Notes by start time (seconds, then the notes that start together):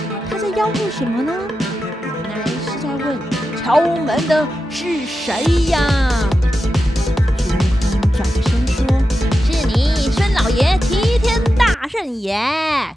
Already playing: A3 E4
0.10 G3 A4
0.21 E3
0.32 A3 A4, cross-stick
0.42 A2 B4
0.53 A2 E5
0.64 E3 A4
0.74 A2 G4, cross-stick, snare
0.85 A2 A4
0.96 E3 B5
1.07 A2, cross-stick
1.17 A2 A4
1.28 A3 A4
1.39 A2 B4
1.49 A2 A4, cross-stick
1.60 G3, snare
1.71 A2 A4
1.82 F3 A4
1.92 A2, cross-stick
2.03 C4 D4 A4
2.14 E3 B4
2.24 E3 E5, cross-stick
2.35 A3 A4
2.46 E3 G4, snare
2.57 E3 A4
2.67 G3 B5, cross-stick
2.78 E3
2.89 E3 A4
2.99 C4 A4
3.10 E3 B4, cross-stick
3.21 E3 A4
3.32 B3, snare
3.42 E3 A4, cross-stick
3.53 A3 A4
3.64 E3
3.74 B3 A4
3.85 E3 B4, cross-stick
3.96 E3 E5
4.07 G3 A4
4.17 E3 G4, snare
4.28 E3 A4, cross-stick, snare
4.39 E3 B5
4.49 E3
4.60 reverse cymbal
5.46 A3 B3 E4 A4, kick, closed hi-hat, crash, impact
5.57 A1 E3 A4, cross-stick, closed hi-hat
5.67 A1 E3 B4, open hi-hat
5.78 A1 G3 A4, closed hi-hat
5.89 E3 A4, kick, snare, closed hi-hat
5.99 A1 E3, closed hi-hat
6.10 A1 E3 A4, cross-stick, open hi-hat
6.21 A1 E3 A4, closed hi-hat
6.32 E3, kick, closed hi-hat
6.42 A1 B3 B4, closed hi-hat
6.53 A1 E3 A4, open hi-hat
6.64 A1 E3 A4, closed hi-hat
6.74 A3, kick, cross-stick, snare, closed hi-hat
6.85 G1 E3, closed hi-hat
6.96 A1 G3 C5, open hi-hat
7.07 A1 E3 B4, closed hi-hat
7.17 A3 A4, kick, closed hi-hat
7.28 G1 A2 A4, cross-stick, closed hi-hat
7.39 G1 A2 B4, open hi-hat
7.49 G1 E3 A4, closed hi-hat
7.60 A2 A4, kick, snare, closed hi-hat
7.71 A1 A2, closed hi-hat
7.82 A1 E3 A4, open hi-hat
7.92 A1 A2 A4, cross-stick, closed hi-hat
8.03 kick, closed hi-hat
8.14 C2 A3 B4, closed hi-hat
8.24 C2 A2 A4, open hi-hat
8.35 C2 A2 A4, closed hi-hat
8.46 G3, kick, cross-stick, snare, closed hi-hat
8.57 B1 A2, closed hi-hat
8.67 B1 F3 C5, open hi-hat
8.78 B1 A2 B4, closed hi-hat
8.89 A3 D4 A4, kick, closed hi-hat
8.99 A1 A2 A4, closed hi-hat
9.10 A1 A2 B4, cross-stick, open hi-hat
9.21 A1 E3 A4, closed hi-hat
9.32 A4, kick, snare, closed hi-hat
9.42 A1 A2, closed hi-hat
9.53 A1 E3 A4, open hi-hat
9.64 A1 A2 A4, cross-stick, closed hi-hat
9.74 A2, kick, closed hi-hat
9.85 A1 A3 B4, closed hi-hat
9.96 A1 A2 A4, open hi-hat
10.06 A1 A2 A4, closed hi-hat
10.17 G3, kick, snare, closed hi-hat
10.28 G1 A2, cross-stick, closed hi-hat
10.39 A1 F3 C5, open hi-hat
10.49 A1 A2 B4, closed hi-hat
10.60 B3 A4, kick, closed hi-hat
10.71 G1 E3 A4, closed hi-hat
10.82 G1 E3 B4, cross-stick, open hi-hat
10.92 G1 G3 A4, closed hi-hat
11.03 A4, kick, snare, closed hi-hat
11.14 A1 E3, closed hi-hat
11.24 A1 E3 A4, open hi-hat
11.35 A1 E3 A4, closed hi-hat
11.46 E3, kick, cross-stick, closed hi-hat
11.56 A1 E3 B4, closed hi-hat
11.67 A1 E3 A4, open hi-hat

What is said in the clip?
他在吆喝什么呢？原来是在问。敲门的是谁呀？孙悟空转身说：“是你，孙老爷，齐天大圣也。”